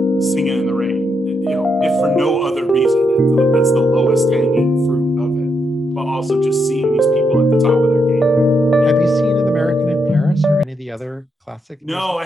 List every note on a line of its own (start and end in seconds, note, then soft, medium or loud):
0.00 0.16 G3 medium
0.00 0.16 C4 medium
0.00 0.16 D#4 medium
0.00 0.16 A#4 medium
1.47 1.65 D#5 medium
1.65 1.80 F5 medium
1.81 1.99 D#5 medium
1.99 2.32 C5 soft
2.16 2.65 F4 medium
2.69 2.86 G4 medium
2.85 3.40 A#4 medium
3.18 4.53 C3 medium
3.18 4.53 A#3 soft
3.18 4.54 D#4 medium
3.38 3.54 C5 medium
3.54 4.09 A#4 loud
4.07 4.59 A4 medium
4.57 7.29 D3 soft
4.57 7.30 C4 soft
4.57 7.30 F4 medium
6.30 6.80 G4 medium
6.84 7.00 A4 medium
6.99 7.54 C5 medium
7.33 7.81 C3 medium
7.33 7.81 A#3 soft
7.33 7.81 D#4 medium
7.53 7.69 A4 medium
7.69 8.23 A#4 loud
8.22 8.72 D5 loud
8.37 8.68 C3 soft
8.37 8.68 A#3 soft
8.37 8.69 D#4 medium
8.73 9.38 D5 loud
10.09 10.63 D3 medium
10.09 10.63 D#3 medium
10.09 10.63 G3 medium
10.44 10.63 D5 medium